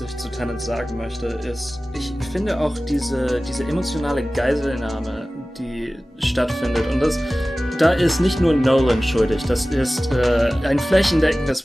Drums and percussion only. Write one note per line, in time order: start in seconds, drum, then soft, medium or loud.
0.08 shaker medium
0.23 shaker soft
0.35 shaker soft
0.61 shaker medium
0.76 shaker soft
0.88 shaker soft
1.15 shaker medium
1.30 shaker soft
1.42 shaker soft
1.56 shaker soft
1.68 shaker medium
1.83 shaker soft
1.95 shaker soft
2.20 cajon bass medium
2.20 cajon slap medium
2.20 shaker medium
2.37 shaker soft
2.49 shaker soft
2.75 shaker medium
2.90 cajon slap soft
2.90 shaker soft
3.02 shaker soft
3.28 cajon slap medium
3.28 shaker medium
3.44 shaker soft
3.56 shaker soft
3.71 shaker soft
3.82 shaker medium
3.97 shaker soft
4.09 shaker soft
4.35 cajon bass medium
4.35 cajon slap medium
4.35 shaker medium
4.51 shaker soft
4.63 shaker soft
4.77 shaker soft
4.89 shaker medium
5.04 shaker soft
6.23 kick loud
6.23 closed hi-hat medium
6.23 mid tom medium
6.23 shaker soft
6.50 cajon bass medium
6.50 shaker medium
6.64 cajon slap medium
6.64 closed hi-hat soft
6.64 shaker soft
6.76 kick loud
6.76 clap medium
6.76 closed hi-hat medium
6.76 shaker soft
6.91 closed hi-hat soft
7.04 shaker medium
7.18 closed hi-hat soft
7.18 shaker soft
7.30 kick loud
7.30 closed hi-hat medium
7.30 shaker soft
7.45 cajon slap medium
7.45 closed hi-hat soft
7.57 shaker medium
7.71 closed hi-hat soft
7.71 shaker soft
7.83 kick loud
7.83 closed hi-hat medium
7.83 shaker soft
7.98 mid tom medium
7.98 shaker soft
8.10 clap medium
8.10 shaker medium
8.25 closed hi-hat soft
8.25 shaker soft
8.37 kick loud
8.37 closed hi-hat medium
8.37 mid tom medium
8.37 shaker soft
8.64 cajon bass medium
8.64 shaker medium
8.78 cajon slap medium
8.78 closed hi-hat soft
8.78 shaker soft
8.91 kick loud
8.91 clap medium
8.91 closed hi-hat medium
8.91 shaker soft
9.05 closed hi-hat soft
9.18 shaker medium
9.32 closed hi-hat soft
9.32 shaker soft
9.44 kick loud
9.44 closed hi-hat medium
9.44 shaker soft
9.59 closed hi-hat soft
9.71 shaker medium
9.85 closed hi-hat soft
9.85 shaker soft
9.97 kick loud
9.97 cajon slap medium
9.97 closed hi-hat medium
9.97 shaker soft
10.11 cajon bass loud
10.11 cajon slap medium
10.11 mid tom medium
10.11 shaker soft
10.24 clap medium
10.24 shaker medium
10.39 closed hi-hat soft
10.39 shaker soft
10.51 kick loud
10.51 closed hi-hat medium
10.51 mid tom medium
10.51 shaker soft
10.78 cajon bass loud
10.78 shaker medium
10.92 cajon slap medium
10.92 closed hi-hat soft
10.92 shaker soft
11.05 kick loud
11.05 clap medium
11.05 closed hi-hat medium
11.05 shaker soft
11.20 closed hi-hat soft
11.32 shaker medium
11.46 closed hi-hat soft
11.46 shaker soft